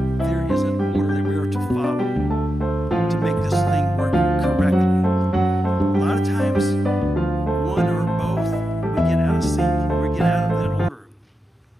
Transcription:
<<
  \new Staff \with { instrumentName = "Grand piano" } { \time 4/4 \key d \dorian \tempo 4 = 198 <g g' g''>8 <e e' e''>4 <c' c'' c'''>4 <g g' g''>4 <g' g'' g'''>8 | <g g' g''>4 <b b' b''>4 <d' d'' d'''>8 <g g' g''>4 <a a' a''>8 | r8 <a a' c''>4 <f f' f''>4 <a a' c''>4 <f f' f''>8 | <f f' f''>4 <c' c'' d''>8 <f f' f''>4 <c' c'' d''>4 <fis fis' fis''>8~ |
<fis fis' fis''>8 <a a' c''>4 <fis fis' fis''>4 <a a' c''>4 <g g' g''>8 | <g g' g''>4 <c' c'' d''>8 <g g' g''>4 <b b' d''>4 <f f' f''>8~ | <f f' f''>8 <a a' c''>4 <f f' f''>4 <a a' c''>4 <e e' e''>8 | <e e' e''>4 <g g' a'>8 <e e' e''>4 <g g' a'>4 <f f' f''>8~ |
<f f' f''>8 <a a' c''>4 <f f' f''>4 <a a' c''>4 <f f' f''>8 | }
  \new Staff \with { instrumentName = "Fingered electric bass" } { \clef bass \time 4/4 \key d \dorian c,4. g,4. g,4~ | g,4. b,4. d,4~ | d,4. a,,4. g,,4~ | g,,4. d,4. fis,4~ |
fis,4. fis,4. g,4~ | g,4. g,4. d,4~ | d,4. a,,4. a,,4~ | a,,4. e,4. d,4~ |
d,4. a,,4. g,,4 | }
>>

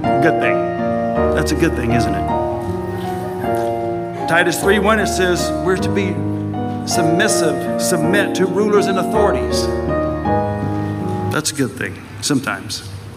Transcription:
<<
  \new Staff \with { instrumentName = "Grand piano" } { \time 6/8 \key ees \minor \tempo 4. = 53 << { f''8 ees''8 d''8 ees''4 f''8 | bes''4 ges''8 f''4 aes''8 | ges''8 f''8 ees''8 ces''8 r8 ges''8 | f''8 ees''8 d''8 bes'8 r8 f''8 |
ees''8 des''8 ees''8 aes''4. | } \\ { <bes' d''>4. <ges' bes'>4. | <ees'' ges''>4. <bes' d''>4. | <bes' des''>4. ees'4. | <bes' d''>4. <des' ees'>4. |
<ges' bes'>4. <ces'' ees''>4. | } >> }
  \new Staff \with { instrumentName = "Grand piano" } { \clef bass \time 6/8 \key ees \minor bes,8 f8 bes8 ees,8 bes,8 ees8 | bes,8 ges8 ges'8 bes,8 f8 d'8 | ees,8 bes,8 ees8 aes,8 ees8 ces'8 | bes,8 f8 bes8 bes,8 ges8 bes8 |
ees,8 bes,8 ees8 aes,8 ees8 ges8 | }
>>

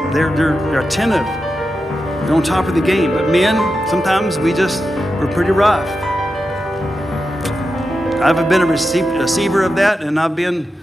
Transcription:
\new Staff \with { instrumentName = "Grand piano" } { \time 4/4 \key g \dorian \tempo 4 = 97 << { r4. r16 bes''8 r4. r16 | \key a \minor r4. r16 c'''8 r4. r16 | r4. r16 b''8 r4. r16 | r4. r16 c'''8 r4. r16 | } \\ { g,,16 d,16 d'16 g'16 bes'16 d''16 g''8 g''16 d''16 bes'16 g'16 d,16 d'16 d,16 d'16 | f,,16 c,16 d'16 a'16 c''16 d''16 a''8 a''16 d''16 c''16 a'16 c,16 d'16 c,16 d'16 | g,,16 d,16 d'16 g'16 b'16 d''16 g''8 g''16 d''16 b'16 g'16 d,16 d'16 d,16 d'16 | a,,16 e,16 c'16 e'16 c''16 e'16 e''8 e''16 c''16 e'16 c'16 e,16 c'16 e,16 c'16 | } >> }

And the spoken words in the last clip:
They're, they're, they're attentive. They're on top of the game. But men, sometimes we just, we're pretty rough. I've been a receiver of that, and I've been